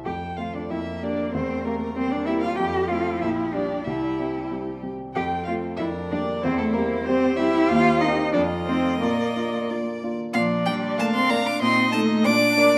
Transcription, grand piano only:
0.06 F2
0.38 A3 C4 F4
0.70 F2
1.02 A#3 G4
1.34 E2
1.65 A#3 C4 G4
1.96 A#3 C4 G4
2.28 A#3 C4 G4
2.59 F2
2.90 A3 C4 F4
3.22 A#1
3.54 G3 D4 G4
3.87 C2
4.19 G3 C4 G4
4.51 G3 C4 G4
4.83 G3 C4 G4
5.15 F2
5.48 A3 C4 F4
5.80 F2
6.12 G3 A#3 G4
6.45 E2
6.76 G3 C4 G4
7.08 G3 C4 G4
7.39 G3 C4 G4
7.71 D#2
8.03 A#3 C4 G4
8.35 F2
8.68 A3 D#4 F4
9.02 A#2
9.36 A#3 D4 F4
9.70 A#3 D4 F4
10.03 A#3 D4 F4
10.35 A#2
10.67 D4
10.99 A#3
11.31 D4
11.62 A#2
11.94 D#4 A4
12.26 A#2
12.58 D4 A#4

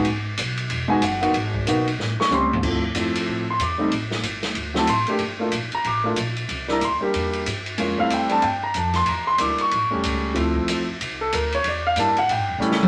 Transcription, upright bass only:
0.06 G#1
0.38 B1
0.71 E1
1.01 F#1
1.33 G#1
1.65 B1
1.98 A1
2.19 muted upright bass stroke
2.30 C#2
2.62 D2
2.94 F2
3.27 A2
3.59 E2
3.91 A1
4.23 G1
4.54 D2
4.86 A1
5.19 G1
5.51 A#1
5.73 muted upright bass stroke
5.85 A1
6.17 A#1
6.49 C2
6.82 D2
7.02 muted upright bass stroke
7.14 E2
7.46 G2
7.78 F2
7.99 muted upright bass stroke
8.10 E2
8.43 G2
8.75 F2
9.07 E2
9.41 D2
9.72 A1
9.83 G1
9.94 E1
10.04 C#2
10.36 D2
10.68 E2
10.89 muted upright bass stroke
11.00 C2
11.33 D2
11.65 E2
11.96 G2
12.28 A2
12.38 G2
12.48 E2
12.58 C#3

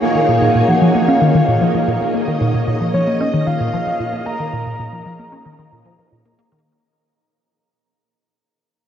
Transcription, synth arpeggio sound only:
0.02 A#3
0.15 D#3
0.28 A#2
0.41 A#2
0.55 A#2
0.68 F3
0.81 F3
0.95 A#3
1.08 C#4
1.21 D#3
1.35 D#3
1.48 A#2
1.61 F3
1.74 F3
1.88 A#2
2.01 A#3
2.14 A#3
2.28 D#3
2.41 A#2
2.54 A#2
2.67 A#2
2.81 F3
2.94 F3
3.07 A#3
3.21 C#4
3.34 D#3
3.47 D#3
3.60 A#2
3.73 F3
3.87 F3
4.00 A#2
4.13 A#3
4.26 A#3
4.40 D#3
4.53 A#2
4.66 A#2
4.79 A#2
4.92 F3
5.06 F3
5.19 A#3
5.32 C#4
5.46 D#3
5.59 D#3
5.72 A#2
5.85 F3
5.99 F3
6.12 A#2
6.25 A#3
6.39 A#3
6.52 D#3

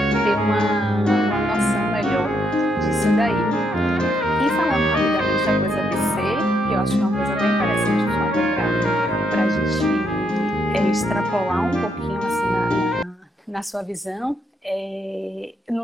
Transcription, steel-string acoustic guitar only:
0.11 A#3 C#4 F#4
0.60 G#3 C#4 D#4
1.06 G#3 C4 D#4
1.54 G#3 C#4 F4
2.03 G#3 C#4 F4
2.52 G#3 C4 D#4
3.02 G#3 C4 D#4
3.51 F3 A#3 D4
4.00 F3 A#3 D4
4.47 G3 A#3 D#4
4.97 G3 A#3 D#4
5.44 G#3 C4 D#4
5.92 G#3 C4 D#4
6.40 G#3 C4 F4
6.90 G#3 C4 F4
7.39 G#3 C#4 D#4
7.85 G#3 C#4 D#4
8.34 G3 A#3 D#4
8.82 G3 A#3 D#4
9.31 G#3 C4 D#4
9.80 G#3 C4 D#4
10.29 G#3 C4 D#4
10.76 G#3 C4 D#4
11.25 A#3 D4 F4
11.72 A#3 D4 F4
12.21 A#3 D#4 G4
12.70 A#3 D#4 G4

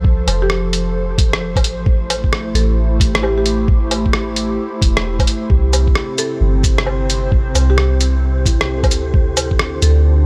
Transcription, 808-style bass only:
Already playing: C2
0.27 F1
1.64 A1
2.55 A1
4.82 E1
5.50 C2
6.41 G1
7.55 C2
8.91 D2
9.82 D2

